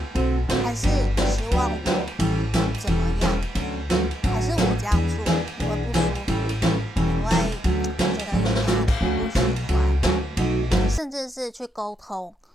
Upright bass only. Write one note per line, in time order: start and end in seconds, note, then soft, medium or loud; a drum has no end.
0.15 0.44 B1 medium
0.49 0.78 A1 medium
0.83 1.38 G1 medium
1.51 2.06 D2 medium
2.19 2.74 A1 medium
2.87 3.42 E1 medium
3.55 4.10 D2 medium
4.24 4.78 A1 medium
4.92 5.46 E2 medium
5.60 6.14 B1 medium
6.28 6.82 A1 medium
6.96 7.51 E1 medium
7.64 8.19 D2 medium
8.32 8.87 A1 medium
9.01 9.20 D2 medium
9.21 muted upright bass stroke soft
9.35 9.68 B1 loud
9.69 10.02 C#2 medium
10.03 10.36 D2 medium
10.37 10.70 B1 medium
10.71 10.98 G1 medium